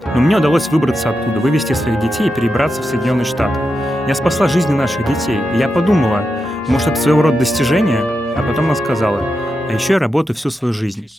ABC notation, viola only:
X:1
M:6/8
L:1/8
Q:3/8=72
K:Gblyd
V:1 name="Viola"
B,3 B,3 | A,6 | A,3 A,3 | B,3 B,3 |
B,6 | F,3 F,3 |]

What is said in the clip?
Но мне удалось выбраться оттуда, вывести своих детей и перебраться в Соединенные Штаты. Я спасла жизни наших детей. И я подумала, может, это своего рода достижение? А потом она сказала, а еще я работаю всю свою жизнь.